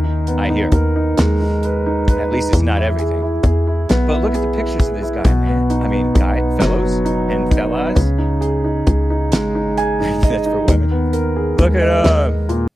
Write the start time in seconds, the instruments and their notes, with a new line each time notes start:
Already playing: fm bass D#2, grand piano D#3
0.04 grand piano D#4
0.27 grand piano B3, closed hi-hat
0.50 grand piano D#4
0.72 fm bass D#2, grand piano A#4, kick, closed hi-hat
0.96 grand piano D#4
1.17 fm bass D#2, grand piano G#3, snare, closed hi-hat
1.41 grand piano D#4
1.63 grand piano B4, closed hi-hat
1.86 grand piano D#4
2.08 grand piano B4, kick, closed hi-hat
2.32 grand piano D#4
2.53 fm bass E2, grand piano E3, kick, closed hi-hat
2.77 grand piano E4
2.99 grand piano G#4, closed hi-hat
3.22 grand piano E4
3.43 fm bass E2, grand piano G#4, kick, closed hi-hat
3.67 grand piano E4
3.89 fm bass B1, grand piano B3, snare, closed hi-hat
4.12 grand piano E4
4.34 grand piano G#4, closed hi-hat
4.58 grand piano E4
4.79 grand piano G#4, kick, closed hi-hat
5.02 grand piano E4
5.25 fm bass B1, grand piano B2, kick, closed hi-hat
5.47 grand piano B3
5.70 grand piano D#4, closed hi-hat
5.92 grand piano B3
6.14 fm bass B1, grand piano D#4, kick, closed hi-hat
6.37 grand piano B3
6.59 fm bass F#1, grand piano F#3, snare, closed hi-hat
6.82 grand piano B3
7.05 grand piano D#4, closed hi-hat
7.28 grand piano B3
7.51 grand piano D#4, kick, closed hi-hat
7.73 grand piano B3
7.95 fm bass C#2, grand piano C#3, kick, closed hi-hat
8.18 grand piano D#4
8.41 grand piano G#4, closed hi-hat
8.64 grand piano D#4
8.87 fm bass C#2, grand piano G#4, kick, closed hi-hat
9.10 grand piano D#4
9.32 fm bass G#1, grand piano G#3, snare, closed hi-hat
9.55 grand piano D#4
9.77 grand piano G#4 G#5, closed hi-hat
10.00 grand piano D#4
10.23 grand piano G#4 D#5, kick, closed hi-hat
10.46 grand piano D#4
10.68 fm bass D#2, grand piano D#3, kick, closed hi-hat
10.91 grand piano B3
11.13 grand piano A#4, closed hi-hat
11.36 grand piano G#4
11.58 fm bass D#2, grand piano G#3, kick, closed hi-hat
11.81 grand piano D#5
12.04 fm bass D#2, snare, closed hi-hat
12.49 grand piano A#2, closed hi-hat